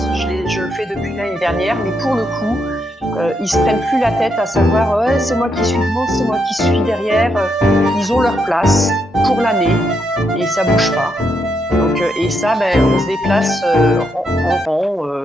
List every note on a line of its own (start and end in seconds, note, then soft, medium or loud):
0.00 0.40 D2 loud
0.00 0.40 D2 medium
0.00 0.40 D3 medium
0.00 0.40 G3 medium
0.00 0.41 A#3 medium
0.00 0.41 G4 medium
0.00 0.14 G5 loud
0.20 0.31 F5 medium
0.44 0.66 A1 medium
0.44 0.66 A2 medium
0.44 0.65 E3 soft
0.44 0.65 A3 soft
0.44 0.66 C#4 soft
0.44 0.66 G4 medium
0.44 0.68 A5 medium
0.71 0.94 G5 medium
0.95 1.17 E1 medium
0.95 1.17 E2 medium
0.95 1.17 E3 soft
0.95 1.17 A3 soft
0.95 1.17 C#4 soft
0.95 1.17 G4 soft
0.95 1.22 F5 medium
1.22 1.35 E5 medium
1.35 2.98 D5 medium
1.46 1.68 D2 medium
1.46 1.68 D3 soft
1.46 1.68 F3 soft
1.46 1.68 A3 soft
1.46 1.68 D4 soft
1.46 1.69 A4 soft
1.70 2.45 A1 medium
1.70 2.45 A2 medium
1.70 2.44 F3 medium
1.70 2.45 A3 medium
1.70 2.46 D4 medium
1.70 2.46 A4 medium
2.49 2.71 D2 medium
2.49 2.71 D3 medium
2.49 2.71 F3 soft
2.49 2.71 A3 soft
2.49 2.71 D4 soft
2.49 2.71 A4 soft
3.01 3.23 A1 medium
3.01 3.23 A2 medium
3.01 3.23 F3 soft
3.01 3.23 A3 soft
3.01 3.23 D4 soft
3.01 3.23 A4 soft
3.01 3.25 G5 medium
3.28 3.51 F5 medium
3.52 3.74 D2 medium
3.52 3.74 D3 medium
3.52 3.75 F3 medium
3.52 3.74 A3 medium
3.52 3.75 D4 medium
3.52 3.75 A4 medium
3.52 4.25 G5 medium
4.04 4.25 A1 medium
4.04 4.26 A1 medium
4.04 4.26 A2 medium
4.04 4.26 F3 medium
4.04 4.26 A3 soft
4.04 4.26 D4 soft
4.04 4.26 A4 medium
4.30 4.54 F5 medium
4.54 4.76 E2 loud
4.54 4.77 E2 loud
4.54 4.77 E3 medium
4.54 4.77 A#3 medium
4.54 4.77 C4 medium
4.54 4.77 G4 medium
4.54 4.79 A5 loud
4.80 4.92 G5 medium
5.06 5.27 E2 medium
5.06 5.28 E2 medium
5.06 5.28 E3 medium
5.06 5.28 A#3 medium
5.06 5.28 C4 soft
5.06 5.28 G4 medium
5.06 5.32 D5 loud
5.30 5.57 D#2 medium
5.30 5.42 E5 medium
5.38 5.44 D2 medium
5.45 5.51 D#2 medium
5.52 5.58 E2 medium
5.52 5.64 F5 loud
5.57 5.79 F2 medium
5.57 5.79 F3 loud
5.57 5.79 A3 medium
5.57 5.79 C4 medium
5.57 5.79 A4 medium
5.75 5.82 A#5 medium
5.81 6.29 A5 loud
6.08 6.30 C2 medium
6.08 6.30 C3 medium
6.08 6.29 F3 medium
6.08 6.29 A3 soft
6.08 6.30 C4 soft
6.08 6.30 A4 medium
6.32 6.56 G5 medium
6.59 6.80 F2 loud
6.59 6.81 F2 loud
6.59 6.81 F3 loud
6.59 6.81 A3 medium
6.59 6.81 D4 medium
6.59 6.81 A4 loud
6.59 6.70 F5 loud
6.84 7.08 C5 medium
7.10 7.32 F2 medium
7.10 7.32 F3 medium
7.10 7.32 A3 soft
7.10 7.32 D4 medium
7.10 7.32 A4 medium
7.10 7.21 D5 loud
7.35 7.88 D5 loud
7.61 7.83 G1 loud
7.61 7.83 G2 loud
7.61 7.83 D3 medium
7.61 7.83 G3 medium
7.61 7.83 A#3 medium
7.61 7.83 G4 medium
7.86 8.34 A#5 loud
8.12 8.34 D2 medium
8.12 8.34 D3 medium
8.12 8.34 G3 soft
8.12 8.34 A#3 soft
8.12 8.34 G4 medium
8.37 8.49 G5 loud
8.63 8.84 G1 loud
8.63 8.85 G1 loud
8.63 8.85 G2 loud
8.63 8.85 E3 medium
8.63 8.84 G3 medium
8.63 8.85 A#3 medium
8.63 8.85 G4 loud
8.63 8.75 A#5 loud
8.89 9.00 A5 loud
9.14 9.36 G1 medium
9.14 9.36 G2 medium
9.14 9.35 E3 medium
9.14 9.36 G3 soft
9.14 9.36 A#3 medium
9.14 9.36 G4 medium
9.14 9.41 G5 loud
9.39 9.92 F5 loud
9.65 9.87 A1 medium
9.65 9.87 A1 loud
9.65 9.87 A2 loud
9.65 9.87 D3 medium
9.65 9.87 F3 medium
9.65 9.87 A3 medium
9.65 9.87 F4 medium
9.89 10.16 E5 loud
10.16 10.38 A1 medium
10.16 10.38 A2 medium
10.16 10.38 D3 medium
10.16 10.38 F3 soft
10.16 10.38 A3 soft
10.16 10.38 F4 medium
10.16 10.22 D5 loud
10.29 10.34 F5 medium
10.41 10.94 E5 loud
10.67 10.89 A1 loud
10.67 10.89 A2 loud
10.67 10.89 C#3 medium
10.67 10.89 E3 medium
10.67 10.89 A3 medium
10.67 10.89 E4 loud
10.92 11.17 D5 loud
11.17 11.41 E1 medium
11.17 11.41 E2 medium
11.17 11.41 C#3 medium
11.17 11.41 E3 soft
11.17 11.41 A3 soft
11.17 11.41 E4 medium
11.17 11.42 E5 loud
11.44 11.92 E5 loud
11.70 11.92 D2 loud
11.70 11.93 D2 medium
11.70 11.92 D3 loud
11.70 11.93 F3 medium
11.70 11.92 A3 medium
11.70 11.93 F4 medium
11.95 12.43 C6 loud
12.21 12.43 A1 medium
12.21 12.43 A2 medium
12.21 12.43 D3 soft
12.21 12.43 F3 soft
12.21 12.43 A3 soft
12.21 12.43 F4 medium
12.47 12.73 A5 loud
12.72 12.94 C2 loud
12.72 12.95 C2 loud
12.72 12.95 C3 loud
12.72 12.94 D3 medium
12.72 12.94 G3 medium
12.72 12.95 C4 medium
12.72 12.95 E4 medium
12.72 12.99 C6 loud
12.97 13.24 A#5 loud
13.23 13.45 G1 medium
13.23 13.46 G1 medium
13.23 13.46 G2 medium
13.23 13.46 D3 medium
13.23 13.46 G3 medium
13.23 13.46 C4 soft
13.23 13.46 E4 medium
13.23 13.47 A5 loud
13.49 14.02 G5 loud
13.73 13.96 A#1 medium
13.73 13.96 A#1 loud
13.73 13.96 A#2 medium
13.73 13.95 D3 medium
13.73 13.96 F3 medium
13.73 13.96 A#3 medium
13.73 13.96 F4 medium
14.00 14.11 F5 loud
14.25 14.47 F1 medium
14.25 14.47 F2 medium
14.25 14.47 D3 medium
14.25 14.47 F3 soft
14.25 14.47 A#3 soft
14.25 14.47 F4 medium
14.25 14.38 E5 loud
14.37 14.51 A5 medium
14.50 14.65 G5 loud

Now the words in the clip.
je, le fais depuis l'année dernière, mais pour le coup, euh, ils se prennent plus la tête à savoir c'est moi qui suis devant, c'est moi qui suis derrière. Euh, ils ont leur place pour l'année et ça bouge pas. Donc, euh, et ça, ben, on se déplace euh, en, rang